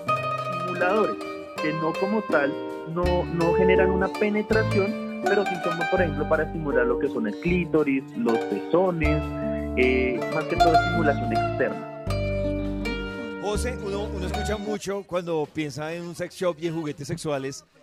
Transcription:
0.07 nylon-string guitar C3, mandolin D#5
0.16 mandolin D#5
0.23 mandolin D#5
0.31 mandolin D#5
0.38 mandolin D#5
0.45 mandolin D#5
0.53 mandolin D#5
0.60 mandolin D#5
0.68 mandolin D#5
0.75 mandolin D#5
0.81 nylon-string guitar C4 D#4 G4, mandolin D#5
0.89 mandolin D#5
0.96 mandolin D#5
1.04 mandolin D#5
1.21 mandolin D5
1.56 nylon-string guitar G3, mandolin C5
1.94 mandolin C5
2.29 nylon-string guitar C4 D#4 G4, mandolin A#4
3.03 upright bass D2, nylon-string guitar D3, mandolin F#4
3.41 mandolin A4
3.75 nylon-string guitar C4 D4 F#4
4.15 mandolin D5
4.50 upright bass A1, nylon-string guitar A3, mandolin C5
4.71 mandolin D5
5.22 nylon-string guitar C4 D4 F#4, mandolin F#5
5.46 mandolin G5
5.55 mandolin F#5
5.63 mandolin D#5
5.71 mandolin F#5
5.81 mandolin G5
5.97 upright bass G1, nylon-string guitar G3
6.71 nylon-string guitar D4 G4 A#4
7.48 upright bass D2, nylon-string guitar D3
8.26 nylon-string guitar D4 G4 A#4, mandolin F#5
8.35 mandolin G5
8.41 mandolin F#5
9.03 upright bass D2, nylon-string guitar D3, mandolin E5
9.42 nylon-string guitar A3
9.80 nylon-string guitar F4, mandolin D5
10.18 nylon-string guitar A4, mandolin E5
10.32 mandolin D5
10.41 mandolin C#5
10.50 mandolin D5
10.55 upright bass A1, nylon-string guitar F4
10.60 mandolin F5
10.67 mandolin E5
10.74 mandolin F5
10.94 nylon-string guitar A3
11.31 nylon-string guitar F4, mandolin E5
11.68 nylon-string guitar A4
12.07 upright bass G1, nylon-string guitar G3, mandolin D5
12.44 nylon-string guitar D4
12.81 nylon-string guitar G3, mandolin A#4
13.18 nylon-string guitar D4
13.55 upright bass D2, nylon-string guitar G3
13.92 nylon-string guitar D4
14.29 nylon-string guitar G3
14.34 mandolin F#5
14.67 nylon-string guitar D4

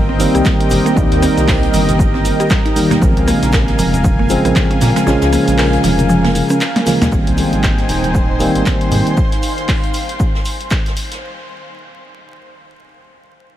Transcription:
Already playing: analog synth bass G1, tine electric piano D#3 G3 A#3 C4, analog synth pad C4 A#4 D#5 G5, ambient pad C4 G4 D#5 F5 A#5
0.09 synth arpeggio sound C4
0.19 tine electric piano D#3 G3 A#3 C4, open hi-hat, high conga, cabasa, shaker
0.35 analog synth bass C2, synth arpeggio sound G4, cross-stick, closed hi-hat, cabasa
0.45 synth arpeggio sound G3, kick, snare, clap, cabasa, shaker
0.60 synth arpeggio sound D#4, closed hi-hat
0.70 analog synth bass G1, open hi-hat, high bongo, low conga, cabasa, shaker
0.86 synth arpeggio sound A#3, closed hi-hat, cabasa
0.96 analog synth bass C2, tine electric piano D#3 G3 A#3 D#4, synth arpeggio sound G3, kick, cabasa, shaker
1.12 analog synth bass D#2, snare, closed hi-hat
1.22 synth arpeggio sound C4, cross-stick, open hi-hat, cabasa, shaker
1.37 analog synth bass C2, snare, closed hi-hat, cabasa
1.48 synth arpeggio sound C5, kick, snare, clap, open hi-hat, cabasa
1.63 closed hi-hat
1.73 analog synth bass G1, synth arpeggio sound G3, open hi-hat, high conga, cabasa, shaker
1.88 snare, closed hi-hat, high conga, low conga, cabasa
1.99 synth arpeggio sound G3, kick, cabasa, shaker
2.14 synth arpeggio sound C4, snare, high bongo
2.25 open hi-hat, high bongo, cabasa, shaker
2.40 synth arpeggio sound G4, cross-stick, closed hi-hat, cabasa
2.50 synth arpeggio sound G3, kick, snare, clap, high bongo, cabasa, shaker
2.65 synth arpeggio sound D#4, snare, closed hi-hat
2.76 tine electric piano D#3 G3 A#3 D#4, open hi-hat, high conga, cabasa, shaker
2.90 synth arpeggio sound A#3, snare, closed hi-hat, low conga, cabasa
3.01 analog synth bass A#1, tine electric piano C#3 F3 G#3 C4, synth arpeggio sound F3, analog synth pad F5 G#5, kick, cabasa, shaker
3.17 analog synth bass C#2, closed hi-hat
3.27 synth arpeggio sound A#3, cross-stick, open hi-hat, cabasa, shaker
3.42 analog synth bass A#1, snare, closed hi-hat, cabasa
3.52 synth arpeggio sound A#4, kick, snare, clap, cabasa, shaker
3.68 snare, closed hi-hat
3.78 analog synth bass F1, synth arpeggio sound F3, ambient pad F5, open hi-hat, cabasa, shaker
3.93 closed hi-hat, high conga, low conga, cabasa
4.04 synth arpeggio sound F3, kick, cabasa, shaker
4.19 synth arpeggio sound A#3
4.29 tine electric piano C#3 F3 G#3 C4, open hi-hat, high conga, cabasa, shaker
4.45 analog synth bass A#1, synth arpeggio sound F4, cross-stick, closed hi-hat, cabasa
4.55 synth arpeggio sound F3, kick, snare, clap, cabasa, shaker
4.71 synth arpeggio sound C#4, closed hi-hat
4.81 analog synth bass A#2, snare, open hi-hat, high bongo, low conga, cabasa, shaker
4.96 synth arpeggio sound G#3, snare, closed hi-hat, cabasa, shaker
5.06 analog synth bass A#1, tine electric piano C#3 F3 G#3 C#4, synth arpeggio sound F3, snare, cabasa, shaker
5.21 analog synth bass C#2, snare, closed hi-hat, high bongo, shaker
5.32 synth arpeggio sound A#3, cross-stick, open hi-hat, cabasa, shaker
5.48 analog synth bass A#1, snare, closed hi-hat, cabasa
5.58 synth arpeggio sound A#4, snare, clap, open hi-hat, cabasa
5.73 closed hi-hat
5.83 analog synth bass F1, synth arpeggio sound F3, snare, open hi-hat, high conga, cabasa
5.98 closed hi-hat, high conga, low conga, cabasa
6.09 synth arpeggio sound F3, cabasa, shaker
6.24 synth arpeggio sound A#3, snare, closed hi-hat, open hi-hat, high bongo
6.35 closed hi-hat, open hi-hat, high bongo, cabasa
6.49 synth arpeggio sound C#4, cross-stick, closed hi-hat, cabasa, shaker
6.61 snare, clap, high bongo, cabasa, shaker
6.76 synth arpeggio sound A#3, snare, closed hi-hat
6.86 tine electric piano C#3 F3 G#3 A#3, snare, open hi-hat, high conga, cabasa, shaker
7.01 analog synth bass D#2, synth arpeggio sound A#3, snare, closed hi-hat, low conga, cabasa, shaker
7.11 analog synth bass G#1, tine electric piano D#3 G3 C4, ambient pad D#4, analog synth pad D#4 C5 G5 G#5, string machine C5 C6, kick, shaker
7.27 analog synth bass C2, closed hi-hat
7.38 open hi-hat, shaker
7.53 analog synth bass G#1, snare, closed hi-hat
7.63 kick, snare, clap, shaker
7.78 snare, closed hi-hat
7.89 analog synth bass D#1, open hi-hat, shaker
8.04 closed hi-hat, high conga, low conga
8.15 kick, shaker
8.38 tine electric piano D#3 G3 A#3 C4, ambient pad C6, open hi-hat, high conga, shaker
8.55 analog synth bass G#1, closed hi-hat
8.65 kick, snare, clap, shaker
8.81 closed hi-hat
8.91 analog synth bass G#2, open hi-hat, high bongo, low conga, shaker
9.07 closed hi-hat
9.17 analog synth pad F5, kick, shaker
9.32 snare, closed hi-hat
9.43 open hi-hat, shaker
9.58 snare, closed hi-hat
9.68 kick, snare, clap, open hi-hat
9.84 closed hi-hat
9.94 open hi-hat, shaker
10.09 closed hi-hat
10.20 kick, shaker
10.35 snare
10.45 open hi-hat, shaker
10.61 closed hi-hat
10.70 kick, snare, clap, shaker
10.86 snare, closed hi-hat
10.97 open hi-hat, shaker
11.12 snare, closed hi-hat

